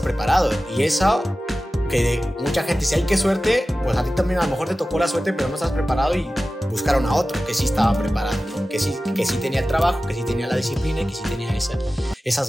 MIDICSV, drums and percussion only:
0, 0, Header, 1, 2, 480
1, 0, Start_track
1, 0, Key_signature, -2, "minor"
1, 0, Tempo, 487805
1, 990, Time_signature, 4, 2, 24, 8
1, 11941, End_track
2, 0, Start_track
2, 0, Title_t, "Drums"
2, 31, Note_on_c, 9, 36, 92
2, 31, Note_on_c, 9, 42, 67
2, 129, Note_off_c, 9, 36, 0
2, 129, Note_off_c, 9, 42, 0
2, 269, Note_on_c, 9, 36, 94
2, 271, Note_on_c, 9, 42, 74
2, 367, Note_off_c, 9, 36, 0
2, 370, Note_off_c, 9, 42, 0
2, 509, Note_on_c, 9, 38, 122
2, 510, Note_on_c, 9, 42, 84
2, 607, Note_off_c, 9, 38, 0
2, 609, Note_off_c, 9, 42, 0
2, 752, Note_on_c, 9, 42, 75
2, 850, Note_off_c, 9, 42, 0
2, 990, Note_on_c, 9, 42, 79
2, 1089, Note_off_c, 9, 42, 0
2, 1229, Note_on_c, 9, 42, 69
2, 1328, Note_off_c, 9, 42, 0
2, 1470, Note_on_c, 9, 38, 121
2, 1470, Note_on_c, 9, 42, 68
2, 1569, Note_off_c, 9, 38, 0
2, 1569, Note_off_c, 9, 42, 0
2, 1710, Note_on_c, 9, 42, 77
2, 1711, Note_on_c, 9, 36, 96
2, 1808, Note_off_c, 9, 42, 0
2, 1809, Note_off_c, 9, 36, 0
2, 1950, Note_on_c, 9, 36, 94
2, 1950, Note_on_c, 9, 42, 69
2, 2048, Note_off_c, 9, 36, 0
2, 2049, Note_off_c, 9, 42, 0
2, 2191, Note_on_c, 9, 42, 76
2, 2289, Note_off_c, 9, 42, 0
2, 2428, Note_on_c, 9, 38, 121
2, 2430, Note_on_c, 9, 42, 83
2, 2527, Note_off_c, 9, 38, 0
2, 2528, Note_off_c, 9, 42, 0
2, 2670, Note_on_c, 9, 36, 87
2, 2672, Note_on_c, 9, 46, 75
2, 2768, Note_off_c, 9, 36, 0
2, 2770, Note_off_c, 9, 46, 0
2, 2910, Note_on_c, 9, 36, 127
2, 2910, Note_on_c, 9, 42, 81
2, 3008, Note_off_c, 9, 36, 0
2, 3008, Note_off_c, 9, 42, 0
2, 3149, Note_on_c, 9, 42, 70
2, 3248, Note_off_c, 9, 42, 0
2, 3390, Note_on_c, 9, 38, 116
2, 3390, Note_on_c, 9, 42, 70
2, 3488, Note_off_c, 9, 38, 0
2, 3488, Note_off_c, 9, 42, 0
2, 3630, Note_on_c, 9, 42, 79
2, 3631, Note_on_c, 9, 36, 97
2, 3728, Note_off_c, 9, 42, 0
2, 3729, Note_off_c, 9, 36, 0
2, 3870, Note_on_c, 9, 36, 96
2, 3870, Note_on_c, 9, 42, 69
2, 3968, Note_off_c, 9, 36, 0
2, 3969, Note_off_c, 9, 42, 0
2, 4108, Note_on_c, 9, 36, 98
2, 4111, Note_on_c, 9, 42, 76
2, 4206, Note_off_c, 9, 36, 0
2, 4209, Note_off_c, 9, 42, 0
2, 4348, Note_on_c, 9, 38, 121
2, 4349, Note_on_c, 9, 42, 87
2, 4446, Note_off_c, 9, 38, 0
2, 4448, Note_off_c, 9, 42, 0
2, 4591, Note_on_c, 9, 42, 72
2, 4690, Note_off_c, 9, 42, 0
2, 4829, Note_on_c, 9, 42, 79
2, 4927, Note_off_c, 9, 42, 0
2, 5068, Note_on_c, 9, 42, 71
2, 5167, Note_off_c, 9, 42, 0
2, 5310, Note_on_c, 9, 38, 115
2, 5310, Note_on_c, 9, 42, 69
2, 5408, Note_off_c, 9, 42, 0
2, 5409, Note_off_c, 9, 38, 0
2, 5550, Note_on_c, 9, 42, 78
2, 5551, Note_on_c, 9, 36, 95
2, 5648, Note_off_c, 9, 42, 0
2, 5649, Note_off_c, 9, 36, 0
2, 5790, Note_on_c, 9, 36, 95
2, 5791, Note_on_c, 9, 42, 67
2, 5889, Note_off_c, 9, 36, 0
2, 5889, Note_off_c, 9, 42, 0
2, 6031, Note_on_c, 9, 42, 74
2, 6130, Note_off_c, 9, 42, 0
2, 6269, Note_on_c, 9, 38, 122
2, 6271, Note_on_c, 9, 42, 87
2, 6368, Note_off_c, 9, 38, 0
2, 6369, Note_off_c, 9, 42, 0
2, 6512, Note_on_c, 9, 42, 76
2, 6611, Note_off_c, 9, 42, 0
2, 6750, Note_on_c, 9, 36, 123
2, 6750, Note_on_c, 9, 42, 79
2, 6848, Note_off_c, 9, 36, 0
2, 6848, Note_off_c, 9, 42, 0
2, 6990, Note_on_c, 9, 42, 70
2, 7088, Note_off_c, 9, 42, 0
2, 7230, Note_on_c, 9, 38, 119
2, 7230, Note_on_c, 9, 42, 70
2, 7328, Note_off_c, 9, 42, 0
2, 7329, Note_off_c, 9, 38, 0
2, 7470, Note_on_c, 9, 42, 80
2, 7471, Note_on_c, 9, 36, 100
2, 7569, Note_off_c, 9, 36, 0
2, 7569, Note_off_c, 9, 42, 0
2, 7710, Note_on_c, 9, 36, 97
2, 7712, Note_on_c, 9, 42, 68
2, 7809, Note_off_c, 9, 36, 0
2, 7810, Note_off_c, 9, 42, 0
2, 7949, Note_on_c, 9, 36, 97
2, 7952, Note_on_c, 9, 42, 76
2, 8047, Note_off_c, 9, 36, 0
2, 8050, Note_off_c, 9, 42, 0
2, 8189, Note_on_c, 9, 38, 124
2, 8190, Note_on_c, 9, 42, 83
2, 8287, Note_off_c, 9, 38, 0
2, 8289, Note_off_c, 9, 42, 0
2, 8431, Note_on_c, 9, 42, 74
2, 8530, Note_off_c, 9, 42, 0
2, 8670, Note_on_c, 9, 42, 82
2, 8769, Note_off_c, 9, 42, 0
2, 8909, Note_on_c, 9, 42, 70
2, 9007, Note_off_c, 9, 42, 0
2, 9149, Note_on_c, 9, 38, 121
2, 9149, Note_on_c, 9, 42, 68
2, 9247, Note_off_c, 9, 38, 0
2, 9247, Note_off_c, 9, 42, 0
2, 9390, Note_on_c, 9, 42, 79
2, 9391, Note_on_c, 9, 36, 96
2, 9488, Note_off_c, 9, 42, 0
2, 9489, Note_off_c, 9, 36, 0
2, 9630, Note_on_c, 9, 36, 94
2, 9631, Note_on_c, 9, 42, 67
2, 9729, Note_off_c, 9, 36, 0
2, 9729, Note_off_c, 9, 42, 0
2, 9870, Note_on_c, 9, 42, 77
2, 9969, Note_off_c, 9, 42, 0
2, 10110, Note_on_c, 9, 48, 60
2, 10111, Note_on_c, 9, 42, 84
2, 10209, Note_off_c, 9, 42, 0
2, 10209, Note_off_c, 9, 48, 0
2, 10350, Note_on_c, 9, 45, 93
2, 10351, Note_on_c, 9, 46, 77
2, 10449, Note_off_c, 9, 45, 0
2, 10450, Note_off_c, 9, 46, 0
2, 10470, Note_on_c, 9, 43, 93
2, 10569, Note_off_c, 9, 43, 0
2, 10590, Note_on_c, 9, 36, 122
2, 10591, Note_on_c, 9, 49, 90
2, 10689, Note_off_c, 9, 36, 0
2, 10689, Note_off_c, 9, 49, 0
2, 11070, Note_on_c, 9, 38, 115
2, 11169, Note_off_c, 9, 38, 0
2, 11311, Note_on_c, 9, 36, 98
2, 11410, Note_off_c, 9, 36, 0
2, 11551, Note_on_c, 9, 36, 92
2, 11649, Note_off_c, 9, 36, 0
2, 11789, Note_on_c, 9, 36, 95
2, 11887, Note_off_c, 9, 36, 0
2, 11941, End_track
0, 0, End_of_file